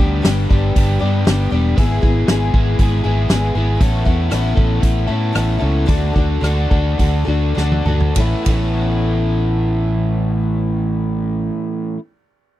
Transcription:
Already playing: overdriven electric guitar G2 D3 G4
0.00 fingered electric bass D2, overdriven electric guitar G3 B3 D4
0.23 fingered electric bass G1, overdriven electric guitar G3 B3 D4 G4, snare, open hi-hat
0.50 fingered electric bass G1, overdriven electric guitar G2 D3 G3 B3 D4 G4, kick
0.76 fingered electric bass G1, overdriven electric guitar G3 B3 D4, kick, open hi-hat
0.80 overdriven electric guitar G4
1.01 fingered electric bass G2, overdriven electric guitar G2 D3 G3 B3 D4 G4
1.27 fingered electric bass G1, overdriven electric guitar G3 B3 D4 G4, snare, open hi-hat
1.52 fingered electric bass E1, overdriven electric guitar G3 B3 D4 G4
1.76 fingered electric bass G#1, overdriven electric guitar G#3 B3 E4 G#4, kick, open hi-hat
2.00 fingered electric bass G#1, overdriven electric guitar B3 E4 G#4, kick
2.27 fingered electric bass G#1, overdriven electric guitar G#3 B3 E4 G#4, snare, open hi-hat
2.54 fingered electric bass G#1, overdriven electric guitar G#3 B3 E4 G#4, kick
2.79 fingered electric bass G#1, overdriven electric guitar G#3 B3 E4 G#4, kick, open hi-hat
3.03 fingered electric bass G#1, overdriven electric guitar G#3 B3 E4 G#4
3.29 fingered electric bass G#1, overdriven electric guitar G#3 B3 E4 G#4, snare, open hi-hat
3.55 fingered electric bass G#1, overdriven electric guitar B3 E4 G#4
3.80 fingered electric bass A1, overdriven electric guitar A2 A3 C#4 E4 A4, twelve-string acoustic guitar B3, kick, open hi-hat
4.06 fingered electric bass E2, twelve-string acoustic guitar B3, overdriven electric guitar C#4 E4 A4, kick
4.30 fingered electric bass A1, overdriven electric guitar A3 C#4 E4 A4, twelve-string acoustic guitar B3, cross-stick, open hi-hat
4.55 fingered electric bass A1, overdriven electric guitar A2 A3 C#4 E4 A4, kick
4.80 fingered electric bass A1, overdriven electric guitar A3 C#4 E4 A4, kick, open hi-hat
5.07 fingered electric bass A2, overdriven electric guitar A2 A3 C#4 E4 A4, twelve-string acoustic guitar B3
5.34 fingered electric bass A1, overdriven electric guitar A3 C#4 E4 A4, twelve-string acoustic guitar B3, cross-stick, open hi-hat
5.59 fingered electric bass C#2, twelve-string acoustic guitar B3, overdriven electric guitar C#4 E4 A4
5.86 fingered electric bass D2, overdriven electric guitar D3 D4 F#4 A4, kick, open hi-hat
6.15 fingered electric bass D2, overdriven electric guitar D4 F#4 A4, kick
6.41 fingered electric bass D2, overdriven electric guitar D3 D4 F#4 A4, cross-stick, open hi-hat
6.70 fingered electric bass D2, overdriven electric guitar D3 D4 F#4 A4, kick
6.98 fingered electric bass D2, overdriven electric guitar D3 D4 F#4 A4, kick, open hi-hat
7.27 fingered electric bass D2, overdriven electric guitar D3 D4 F#4 A4
7.55 fingered electric bass D2, overdriven electric guitar D3 D4 F#4 A4, snare
7.72 high tom
7.86 fingered electric bass D2, overdriven electric guitar D4 F#4 A4, mid tom
8.00 floor tom
8.16 fingered electric bass A1, overdriven electric guitar A2 E3 A3 C#4, twelve-string acoustic guitar B3, kick, ride
8.20 overdriven electric guitar E4
8.46 fingered electric bass A1, overdriven electric guitar A2 E3 A3 C#4, kick, ride
8.50 twelve-string acoustic guitar B3, overdriven electric guitar E4

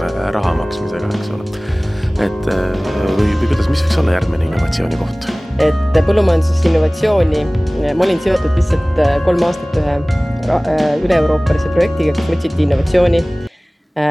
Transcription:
Already playing: analog synth bass A1, tine electric piano A3 G4 B4 C#5 D#5
0.09 closed hi-hat
0.43 analog synth bass G#1, tine electric piano G#3 D#4 F#4 C5, kick, closed hi-hat
0.77 analog synth bass G#2, closed hi-hat
0.99 analog synth bass G#2, closed hi-hat
1.11 snare, closed hi-hat
1.46 analog synth bass G#1, closed hi-hat
1.69 analog synth bass G#1, kick, snare
1.83 analog synth bass G#1, closed hi-hat
2.03 analog synth bass F#1, kick
2.15 tine electric piano G#3 D#4 F#4, snare, closed hi-hat
2.19 tine electric piano C5
2.40 analog synth bass G#1
2.50 analog synth bass F#1, tine electric piano C5, closed hi-hat
2.74 snare
2.80 tine electric piano D5
2.84 analog synth bass C#2, tine electric piano G#3 D#4 F#4 D#5, snare, closed hi-hat
2.88 tine electric piano C5
3.07 snare, closed hi-hat
3.19 analog synth bass D#2, tonewheel organ C#3 D#3 F#3 F4, tine electric piano F#3 C#4 F4 C5, kick, closed hi-hat, crash
3.53 tine electric piano C#5, kick, closed hi-hat
3.87 snare, closed hi-hat
4.22 analog synth bass D#2, kick, closed hi-hat
4.47 analog synth bass D#3
4.52 tine electric piano E5
4.57 analog synth bass A#1, tonewheel organ A#2 G#3 A#3, tine electric piano G#3 C4 C#4 F5, kick, closed hi-hat
4.91 snare, closed hi-hat
5.13 closed hi-hat
5.27 snare, closed hi-hat
5.50 analog synth bass C2
5.60 analog synth bass C#2, tine electric piano D#5, closed hi-hat
5.94 analog synth bass D#2, tonewheel organ C#3 F#3 D#4 F4, tine electric piano F#3 C#4 F4 C#5, kick, closed hi-hat
6.29 closed hi-hat
6.63 snare, closed hi-hat
6.98 analog synth bass D#2, closed hi-hat
7.20 analog synth bass D#3, kick
7.33 analog synth bass G#1, tonewheel organ G#3 A#3 F#4, tine electric piano A#3 C#4 F#4, closed hi-hat
7.55 kick
7.67 snare, closed hi-hat
7.88 closed hi-hat
8.01 tine electric piano C5, snare, closed hi-hat
8.26 analog synth bass G#1
8.35 analog synth bass C#2, tine electric piano D#5, closed hi-hat
8.57 kick
8.70 analog synth bass D#2, tonewheel organ C#3 D#3 F#3 F4, tine electric piano F#3 C#4 F4 C5, kick, closed hi-hat
8.99 tine electric piano C5
9.04 tine electric piano C#5, kick, closed hi-hat
9.39 snare, closed hi-hat
9.63 analog synth bass D#2
9.74 analog synth bass D#2, kick, closed hi-hat
10.08 analog synth bass A#1, tonewheel organ A#2 G#3 A#3, tine electric piano G#3 C4 C#4 F5, kick, closed hi-hat
10.43 snare, closed hi-hat
10.65 closed hi-hat
10.78 snare, closed hi-hat
11.02 analog synth bass G#1
11.12 analog synth bass C#2, tine electric piano D#5, closed hi-hat
11.46 analog synth bass D#2, tonewheel organ D#3 F#3 F4, tine electric piano F#3 C#4 F4 C#5, kick, closed hi-hat
11.81 closed hi-hat
12.03 closed hi-hat
12.15 snare, closed hi-hat
12.50 analog synth bass F2, closed hi-hat
12.72 analog synth bass D#3, kick, snare
12.85 analog synth bass G#1, tonewheel organ C#3 G#3 A#3 F#4, tine electric piano A#3 C#4 F#4, closed hi-hat
13.07 kick
13.19 snare, closed hi-hat

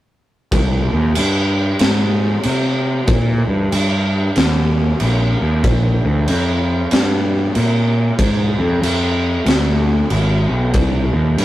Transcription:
0.52 picked electric bass C2, kick, crash
0.92 picked electric bass D#2
1.15 picked electric bass G2, crash
1.79 picked electric bass G#2, snare, crash
2.43 picked electric bass C3, crash
3.07 picked electric bass A#2, kick, crash
3.48 picked electric bass G2
3.72 picked electric bass G2, crash
4.36 picked electric bass D#2, snare, crash
5.00 picked electric bass A#1, crash
5.41 picked electric bass D#2
5.63 picked electric bass A#1, kick, crash
6.05 picked electric bass D2
6.28 picked electric bass F2, crash
6.91 picked electric bass G2, snare, crash
7.55 picked electric bass A#2, crash
8.19 picked electric bass G#2, kick, crash
8.59 picked electric bass F2
8.82 picked electric bass F2, crash
9.46 picked electric bass D2, snare, crash
10.10 picked electric bass G#1, crash
10.49 picked electric bass B1
10.73 picked electric bass C2, kick, crash
11.13 picked electric bass D#2
11.38 picked electric bass G2, crash

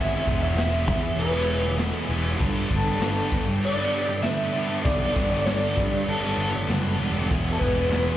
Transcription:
Already playing: picked electric bass G#1, distorted electric guitar E3 G#3 B3 E4, string machine G#4 F#5 B5 E6, clean electric guitar E5
0.24 picked electric bass E1, distorted electric guitar E3 G#3 B3 E4, kick, crash
0.40 distorted electric guitar G#3 B3 E4, clean electric guitar E5
0.56 distorted electric guitar E3 G#3 B3 E4, clean electric guitar E5, snare, crash
0.86 picked electric bass E2, distorted electric guitar E3 G#3 B3 E4, kick, crash
1.03 muted distorted electric guitar stroke
1.17 picked electric bass E1, clean electric guitar B4, crash
1.34 distorted electric guitar G#3 B3 E4
1.47 distorted electric guitar E3 G#3 B3 E4, crash
1.64 muted distorted electric guitar stroke
1.78 distorted electric guitar E3 G#3 B3 E4, clean electric guitar A4, snare, crash
2.07 picked electric bass E1, distorted electric guitar E3 G#3 B3 E4, crash
2.23 distorted electric guitar B3 E4
2.27 distorted electric guitar G#3
2.36 distorted electric guitar G2 D3 G3 B3, string machine A4 G5 D6, kick
2.41 picked electric bass G1, distorted electric guitar D4, crash
2.69 picked electric bass G1, distorted electric guitar D3 G3 B3 D4, kick, crash
2.76 clean electric guitar A4
2.84 distorted electric guitar G3 B3 D4
2.98 distorted electric guitar G2 D3 G3 B3 D4, snare, crash
3.30 picked electric bass G1, distorted electric guitar D3 G3 B3 D4, kick, crash
3.45 muted distorted electric guitar stroke
3.62 clean electric guitar D5, crash
3.75 distorted electric guitar G3 B3 D4
3.92 distorted electric guitar D3 G3 B3 D4, crash
4.08 muted distorted electric guitar stroke
4.22 distorted electric guitar G2 D3 G3 B3 D4, clean electric guitar E5, snare, crash
4.53 distorted electric guitar D3 G3 B3 D4, crash
4.67 distorted electric guitar G3 B3 D4
4.84 picked electric bass B1, distorted electric guitar G2 D3 G3 B3 D4, clean electric guitar D5, kick, crash
5.12 distorted electric guitar D3 G3 B3 D4
5.16 picked electric bass G1, kick, crash
5.27 distorted electric guitar G3 B3 D4, clean electric guitar D5
5.44 distorted electric guitar G2 D3 G3 B3 D4, clean electric guitar D5, snare, crash
5.77 picked electric bass G2, distorted electric guitar D3 G3 B3 D4, kick, crash
5.91 muted distorted electric guitar stroke
6.07 picked electric bass G1, clean electric guitar A4, crash
6.20 distorted electric guitar G3 B3 D4
6.35 picked electric bass G1, distorted electric guitar D3 G3 B3 D4, crash
6.51 muted distorted electric guitar stroke
6.55 muted distorted electric guitar stroke
6.67 picked electric bass F#1, distorted electric guitar G2 D3 G3 B3 D4, snare, crash
6.98 picked electric bass E1, distorted electric guitar D3 G3 B3 D4, crash
7.14 distorted electric guitar G3 B3 D4
7.28 picked electric bass E1, distorted electric guitar E3 G#3 B3 E4, string machine G#4 B5, kick, crash
7.33 string machine F#5 E6
7.52 clean electric guitar A4
7.59 picked electric bass E1, distorted electric guitar E3 G#3 B3, clean electric guitar B4, kick, crash
7.63 distorted electric guitar E4
7.75 distorted electric guitar G#3 B3 E4
7.89 distorted electric guitar E3 G#3 B3 E4, snare, crash

